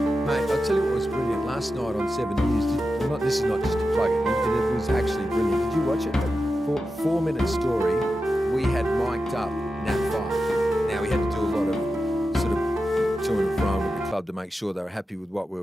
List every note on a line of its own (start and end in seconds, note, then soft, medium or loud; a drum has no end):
0.00 2.38 D2 medium
0.00 0.28 D4 medium
0.00 2.37 D4 medium
0.00 1.19 E4 medium
0.06 0.34 A4 medium
0.27 0.47 A#4 loud
0.27 0.55 A#4 medium
0.48 0.71 A4 loud
0.48 2.69 A4 medium
0.70 1.13 G4 loud
0.70 3.05 G4 medium
1.11 1.35 F4 loud
1.11 1.39 F4 medium
1.33 2.05 E4 medium
1.33 1.54 E4 medium
1.55 1.63 F4 medium
1.62 1.71 G4 medium
1.69 1.78 F4 medium
1.77 1.86 G4 medium
1.85 1.93 F4 medium
1.92 2.01 G4 medium
1.99 4.51 F4 medium
1.99 2.17 F4 medium
2.37 7.39 D2 medium
2.37 2.81 D4 medium
2.37 5.17 D4 medium
2.37 frame drum medium
2.59 frame drum soft
2.78 3.69 A#4 medium
2.78 2.99 A#4 medium
2.78 frame drum soft
3.00 3.06 A4 medium
3.00 frame drum medium
3.21 3.63 G4 medium
3.21 3.43 G4 medium
3.43 4.88 G4 medium
3.61 3.96 A4 loud
3.61 3.71 A4 medium
3.61 frame drum medium
3.72 3.79 A4 medium
3.80 4.01 A4 medium
3.84 frame drum soft
3.94 4.25 A#4 loud
3.94 4.52 A#4 medium
4.05 frame drum soft
4.26 6.24 C5 medium
4.26 4.48 C5 loud
4.26 frame drum medium
4.46 4.78 A4 loud
4.46 6.66 A4 medium
4.88 5.27 G4 loud
4.88 5.09 G4 medium
4.88 frame drum medium
5.10 7.45 G4 medium
5.10 frame drum soft
5.30 5.69 F4 medium
5.30 5.52 F4 medium
5.30 frame drum soft
5.52 5.79 F4 medium
5.52 frame drum medium
5.72 6.11 E4 medium
5.72 6.98 E4 medium
6.14 6.23 D4 medium
6.14 6.27 D4 medium
6.14 frame drum medium
6.22 6.28 C5 medium
6.27 6.72 D4 medium
6.27 9.07 D4 medium
6.77 frame drum medium
6.98 7.36 E4 medium
6.98 7.45 E4 medium
6.98 frame drum soft
7.19 frame drum soft
7.39 12.34 D2 medium
7.39 7.53 F4 medium
7.39 7.47 F4 medium
7.39 frame drum medium
7.45 7.55 G4 medium
7.53 8.64 F4 medium
7.53 7.84 F4 medium
7.61 frame drum soft
7.80 8.02 A4 medium
7.80 8.23 A4 loud
8.02 8.16 A4 medium
8.02 frame drum medium
8.16 10.09 A4 medium
8.22 8.84 G4 medium
8.22 8.67 G4 medium
8.43 frame drum soft
8.64 9.05 F4 medium
8.64 8.88 F4 medium
8.64 frame drum medium
8.85 9.87 G4 medium
8.85 9.08 G4 medium
9.06 11.12 F4 medium
9.06 9.34 F4 medium
9.26 frame drum medium
9.33 9.43 G4 medium
9.42 9.53 F4 medium
9.51 9.61 E4 medium
9.60 9.67 F4 medium
9.67 frame drum soft
9.87 10.92 G4 medium
9.87 10.08 G4 loud
9.87 frame drum medium
10.09 10.35 A4 medium
10.09 10.17 A4 medium
10.09 frame drum soft
10.29 10.51 A#4 medium
10.29 10.73 A#4 loud
10.50 10.77 A#4 medium
10.50 frame drum medium
10.71 12.76 A4 medium
10.71 10.94 A4 medium
10.91 12.55 G4 medium
10.91 11.14 G4 medium
10.91 frame drum soft
11.11 11.39 F4 medium
11.11 11.32 F4 medium
11.11 frame drum medium
11.32 11.94 E4 medium
11.32 11.52 E4 medium
11.32 frame drum soft
11.52 14.11 D4 medium
11.52 11.77 D4 medium
11.52 frame drum soft
11.73 11.96 F4 medium
11.73 frame drum medium
11.94 12.41 E4 medium
11.94 12.35 E4 medium
12.14 frame drum soft
12.35 14.11 D2 medium
12.35 13.59 F4 medium
12.35 12.78 F4 medium
12.35 frame drum medium
12.56 13.18 G4 medium
12.56 frame drum soft
12.76 14.11 A4 medium
12.76 13.17 A4 loud
12.97 frame drum medium
13.18 13.38 G4 medium
13.18 13.56 G4 medium
13.38 13.80 G4 medium
13.38 frame drum soft
13.58 13.77 F4 medium
13.58 14.00 F4 medium
13.58 frame drum medium
13.79 14.00 G4 medium
13.79 14.11 G4 medium
13.79 frame drum soft
13.99 14.11 F4 medium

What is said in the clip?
Mate, I'll tell you what was brilliant last night on Seven News. Did, I'm not. This is not just to plug it. It, it was actually brilliant. Did you watch it? For four minute story, we had mic'd up Nat Fyfe. Now we had to do a lot of sort of to and fro with the club to make sure they were happy with what we